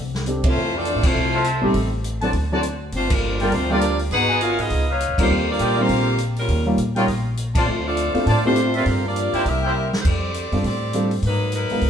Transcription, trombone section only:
Already playing: C3 D3 A3
0.45 E3 A3 C4
0.75 E3 A3 D4
1.04 F3 A3 C4
1.62 C3 D#3 A3
2.93 C4
3.11 D3 F3 A#3
3.53 C4
3.71 F3 A#3 D4
4.13 B3 D#4 F#4
4.41 F4
4.59 G#3 B3 D#4
5.19 D3 G3 C4
5.48 G3 A#3 D4
5.78 D3 G3 C4
6.38 C#3 G3 A#3
7.55 F3 A3 C4
7.85 F3 A3 D4
8.27 F3 A3 D4
8.44 F3 A3 C4
8.75 D3 F3 C4
9.05 F3 A#3 D4
9.46 G3 A#3 E4

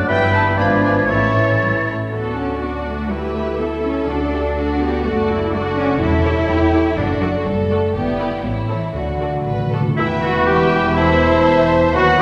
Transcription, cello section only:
0.09 G2
0.60 G#2
1.11 A2
1.36 E3
1.62 G3
1.86 A3
2.12 B3
2.36 C#4
2.62 B3
2.86 A3
3.10 G3
3.34 A3
3.59 B3
3.83 C#4
4.08 D4
4.81 B3
5.05 A3
5.53 A3
5.77 C#4
6.01 E4
6.98 D4
7.22 F#3
7.46 G3
7.71 A3
7.95 B3
8.44 G3
8.69 E3
8.95 D3
9.99 E2
11.95 D#2

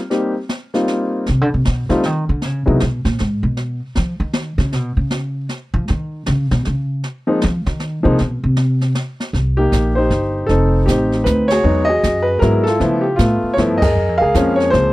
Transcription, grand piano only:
0.10 G3 A#3 C4 D#4 G4
0.74 G3 A#3 C4 D#4 F4
1.89 G3 A3 C4 D#4 F4
2.66 F#3 G#3 B3 D#4 E4
7.27 F3 G#3 A#3 C4 D#4
8.03 F3 G#3 A#3 C4 D#4
9.57 A#3 D#4 G4
9.95 D#4 G4 C5
10.47 C4 D#4 A4
10.86 C4 D#4 G4
11.24 B4
11.48 F#4 G#4 C#5
11.64 F#3 G#3 B3 D#4
11.85 D#5
11.89 F#4 G#4
12.22 B4
12.39 F#3 G#3 B3 E4 A#4
12.64 A4
12.68 E4 F4
12.80 F3 A3 B3 E4
13.01 G4
13.16 F4
13.20 A3 B3
13.54 C#5
13.58 F3 A3 B3 E4
13.78 D#5
13.82 G#4 A#4
14.18 G#4 A#4 F5
14.35 F3 G#3 A#3 C#4
14.56 C#5
14.70 F3 G#3 A#3 C5
14.74 C4

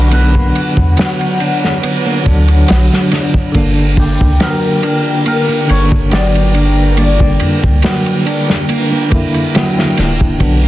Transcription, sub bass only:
Already playing: B1
0.78 E2
2.27 D2
2.70 B1
3.55 G1
4.21 C#2
5.70 G1
7.64 C#2
9.99 D1
10.41 B1

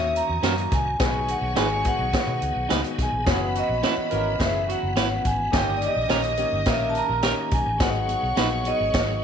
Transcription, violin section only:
Already playing: C#5 D#6
1.00 C#5 C#6
3.26 B4 B5
5.53 D#5 D#6
7.80 C#5 C#6

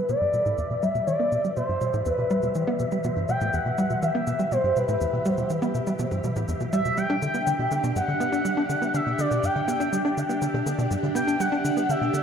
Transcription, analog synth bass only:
0.09 B2
0.21 G2
0.33 B2
0.46 A2
0.58 E2
0.70 B2
0.83 G3
0.95 B2
1.07 E3
1.20 B3
1.32 B2
1.44 G3
1.57 B2
1.69 G2
1.81 B2
1.94 A2
2.06 E2
2.18 B2
2.30 G3
2.43 B2
2.55 E3
2.67 B3
2.80 B2
2.92 G3
3.04 B2
3.16 G2
3.29 B2
3.41 A2
3.54 E2
3.66 B2
3.78 G3
3.90 B2
4.02 E3
4.15 B3
4.27 B2
4.39 G3
4.51 B2
4.64 G2
4.76 B2
4.88 A2
5.01 E2
5.13 B2
5.26 G3
5.38 B2
5.50 E3
5.62 B3
5.74 B2
5.87 G3
5.99 B2
6.11 G2
6.24 B2
6.36 A2
6.48 E2
6.60 B2
6.73 G3
6.85 B2
6.97 G3
7.10 D4
7.22 D3
7.34 B3
7.47 D3
7.59 B2
7.71 D3
7.84 B2
7.96 G2
8.08 D3
8.20 B3
8.32 D4
8.45 G3
8.57 D4
8.69 D3
8.82 B3
8.94 D3
9.06 B2
9.19 D3
9.31 B2
9.43 G2
9.56 D3
9.68 B3
9.80 D4
9.92 G3
10.05 D4
10.17 D3
10.29 B3
10.42 D3
10.54 B2
10.66 D3
10.78 B2
10.91 G2
11.03 D3
11.15 B3
11.27 D4
11.40 G3
11.52 D4
11.64 D3
11.77 B3
11.89 D3
12.01 B2
12.13 D3

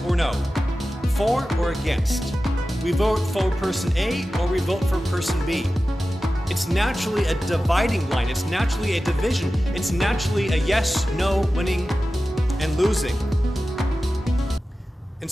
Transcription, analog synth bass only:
Already playing: C#2
0.33 C#2
0.80 C#2
1.27 C#2
1.75 C#2
1.86 C#2
2.22 C#2
2.69 B1
3.16 F#2
3.64 F#2
3.75 F#2
4.11 F#2
4.58 F#2
5.05 F#2
5.53 F#2
5.64 F#2
6.00 F#2
6.47 F#2
6.94 F#2
7.42 F#2
7.53 F#2
7.89 F#2
8.36 F#2
8.83 F#2
9.31 F#2
9.42 F#2
9.78 F#2
10.25 F#2
10.72 C#2
11.19 C#2
11.31 C#2
11.67 C#2
12.14 C#2
12.61 C#2
13.08 C#2
13.20 C#2
13.56 C#2
14.03 C#2
14.50 C#2

